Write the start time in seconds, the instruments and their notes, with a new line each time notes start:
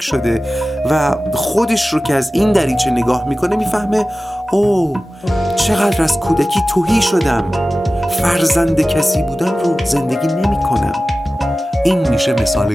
0.08 fretless electric bass C#2, tine electric piano C#4 C5, low woodblock
0.12 tine electric piano D#5 F5
0.45 vibraphone C5
0.61 low woodblock
0.77 vibraphone D#5
1.08 high conga, low woodblock
1.26 high conga
1.42 vibraphone F5
1.58 low woodblock
2.04 low conga, low woodblock
2.33 fretless electric bass B1, tine electric piano B3 A#4, high conga
2.38 tine electric piano C#5 D#5
2.55 low woodblock
2.71 vibraphone F#5
3.02 low woodblock
3.52 low woodblock
3.66 high conga
3.83 high conga
3.99 low woodblock
4.48 low woodblock
4.63 low conga
4.95 high conga, low woodblock
5.24 tine electric piano F#3 F4, open hi-hat, crash, shaker
5.28 fretless electric bass F#1, tine electric piano G#4 A#4, vibraphone F5, kick
5.45 open hi-hat
5.60 fretless electric bass F#1, low woodblock, shaker
5.77 open hi-hat, shaker
5.92 finger snap, kick, open hi-hat, shaker
6.09 fretless electric bass F#1, open hi-hat, low woodblock
6.22 fretless electric bass F#1, tine electric piano F#3 F4 G#4 A#4, vibraphone G#5, shaker
6.42 open hi-hat, shaker
6.56 kick, open hi-hat, low woodblock, shaker
6.87 fretless electric bass F#1, tine electric piano F#3 F4 G#4 A#4, shaker
7.06 open hi-hat, low woodblock, shaker
7.21 finger snap, kick, open hi-hat, shaker
7.39 fretless electric bass F#1
7.51 tine electric piano F#3 F4 G#4 A#4, vibraphone F5, low woodblock, shaker
7.67 tine electric piano F#3 F4, open hi-hat, shaker
7.72 tine electric piano G#4 A#4
7.85 fretless electric bass F#1, kick, open hi-hat, shaker
8.03 open hi-hat, low woodblock
8.17 fretless electric bass F#1, vibraphone C#5, shaker
8.35 open hi-hat, shaker
8.50 finger snap, kick, open hi-hat, low woodblock, shaker
8.68 fretless electric bass F#1, open hi-hat
8.80 fretless electric bass F#1, tine electric piano F#3 F4 G#4, vibraphone D#5, shaker
8.84 tine electric piano A#4
9.00 open hi-hat, low woodblock, shaker
9.14 vibraphone F5, kick, open hi-hat, shaker
9.45 tine electric piano F#3 F4 G#4 A#4, low woodblock, shaker
9.64 open hi-hat, shaker
9.79 finger snap, kick, open hi-hat, shaker
9.96 low woodblock
10.08 tine electric piano C#4 C5, shaker
10.13 tine electric piano D#5 F5
10.29 open hi-hat, shaker
10.44 fretless electric bass C#2, vibraphone G#5, kick, open hi-hat, low woodblock, shaker
10.62 open hi-hat
10.76 fretless electric bass C#2, shaker
10.94 open hi-hat, low woodblock, shaker
11.09 finger snap, kick, open hi-hat, shaker
11.25 fretless electric bass C#2, open hi-hat
11.39 fretless electric bass C#2, tine electric piano C#4 C5 D#5 F5, vibraphone F5, low woodblock, shaker
11.58 open hi-hat, shaker
11.73 vibraphone C#5, kick, open hi-hat, shaker
11.91 low woodblock
12.03 fretless electric bass C#2, tine electric piano C#4 C#5 D#5, shaker
12.07 tine electric piano F5
12.23 open hi-hat, shaker
12.38 vibraphone D#5, finger snap, kick, open hi-hat, low woodblock, shaker
12.54 fretless electric bass B1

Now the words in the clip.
شده و خودش رو که از این دریچه نگاه می‌کنه می‌فهمه او چقدر از کودکی توهی شدم. فرزند کسی بودن رو زندگی نمی کنم این میشه مثال